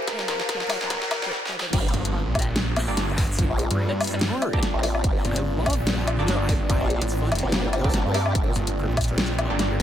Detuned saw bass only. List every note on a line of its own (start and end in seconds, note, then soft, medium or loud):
1.94 2.24 G1 loud
2.26 2.86 A#1 medium
2.88 3.48 G1 loud
3.71 4.31 G2 loud
5.25 5.55 G1 loud
5.57 6.17 A#1 loud
6.19 6.79 G1 loud
7.02 7.30 A1 loud
7.32 7.41 F1 loud
8.56 8.86 G1 loud
8.88 9.48 A#1 medium
9.50 9.81 G1 loud